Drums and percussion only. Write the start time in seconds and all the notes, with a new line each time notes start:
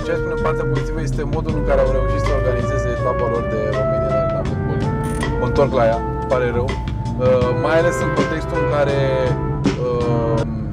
0.00 closed hi-hat
0.37 closed hi-hat
0.75 cross-stick, closed hi-hat
1.12 closed hi-hat
1.33 kick
1.49 kick, closed hi-hat
1.86 closed hi-hat
2.09 cross-stick
2.24 cross-stick, closed hi-hat
2.59 kick, closed hi-hat
2.96 closed hi-hat
3.19 kick
3.34 closed hi-hat
3.72 cross-stick, closed hi-hat
4.09 cross-stick, closed hi-hat
4.29 kick
4.45 kick, closed hi-hat
4.82 kick, closed hi-hat
5.06 cross-stick
5.21 cross-stick, closed hi-hat
5.56 kick, open hi-hat
5.92 closed hi-hat
6.30 closed hi-hat
6.68 cross-stick, closed hi-hat
6.88 kick
7.05 closed hi-hat
7.26 kick
7.41 kick, closed hi-hat
7.78 closed hi-hat
8.01 kick, closed hi-hat
8.16 snare, closed hi-hat
8.54 closed hi-hat
8.89 kick, closed hi-hat
9.26 kick, closed hi-hat
9.64 snare, closed hi-hat
10.01 kick, closed hi-hat
10.37 closed hi-hat